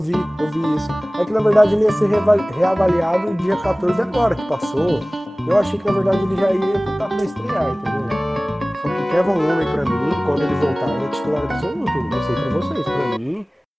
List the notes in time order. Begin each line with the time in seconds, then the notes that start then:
0.13 D2 A3 D4, low agogo
0.39 C#4 D4
0.52 low agogo
0.63 C#4 D4
0.77 C#2 D4, high conga
0.89 D4, low conga
1.02 C#4, low agogo
1.14 D4
1.27 D4
1.39 D3, low agogo
1.52 B3 C#5, low conga
1.64 A1 D4
1.78 high conga
1.88 D3 A3 D5, low conga, low agogo
2.02 high conga
2.14 F#2 A#3 E4, low agogo
2.39 C#4 E4
2.53 low agogo
2.64 C#4 E4
2.76 E2 E4, high conga
2.88 D4 E4, low conga
3.01 C#4, low agogo
3.14 E4
3.27 E4
3.39 F#3, low agogo
3.52 C#4 A#4, low conga
3.64 C#2 E4
3.78 high conga
3.88 F#3 A#3 E5, low conga, low agogo
4.03 high conga
4.13 B1 B3 D4, low agogo
4.38 C#4 D4
4.52 low agogo
4.62 C#4 D4
4.77 A1 D4, high conga
4.88 C#4 D4, low conga
5.01 C#4, low agogo
5.13 D4
5.26 D4
5.38 B2, low agogo
5.51 B3 C#5, low conga
5.63 F#2 D4
5.76 high conga
5.87 B2 A3 D5, low conga, low agogo
6.01 high conga
6.12 A1 A3 G4, low agogo
6.38 C#4 G4
6.49 high conga, low agogo
6.62 C#4 G4
6.75 G1 G4, high conga
6.86 D4 G4, low conga
7.00 C#4, low agogo
7.11 G4, high conga
7.26 D4
7.36 A2, low agogo
7.49 B3 D5, low conga
7.60 E2 G4
7.74 high conga
7.85 A2 A3 G5, low conga, low agogo
7.99 high conga
8.09 D2 A3 A4 C#5 D5, low agogo
8.36 C#4 C#5, low conga
8.48 A1, high conga, low agogo
8.61 C#4 C#5
8.75 C#5
8.85 D4 B4 C#5, high conga, low conga
8.90 F#4
8.98 C#4, low agogo
9.11 C#5
9.24 D4, high conga
9.36 A4, low agogo
9.40 F#4
9.50 F#5
9.61 D2 F#4 C#5, low conga
9.65 A4
9.76 high conga
9.86 F#2 A3 C#6, low conga, low agogo
9.90 F#4 A#4
10.00 high conga
10.11 F#2 A#3 A#4, low agogo
10.37 C#4 F#4 A#4, low conga
10.49 F#2, high conga, low agogo
10.61 C#4 A#4
10.76 A#4
10.86 C#4 D4 E4 A#4, high conga, low conga
10.99 C#4, low agogo
11.13 A#4
11.24 D4, high conga
11.36 C#2, low agogo
11.50 B3 F#5
11.62 A#4, low conga
11.75 high conga
11.86 E2 A#3 A#5, low conga, low agogo
12.00 high conga
12.12 B1 B3 B4 C#5 D5, low agogo
12.37 C#4 C#5, low conga
12.50 F#2, high conga, low agogo
12.62 C#4 C#5
12.75 C#5
12.86 D4 F#4 B4 C#5, high conga, low conga
13.00 C#4, low agogo
13.12 C#5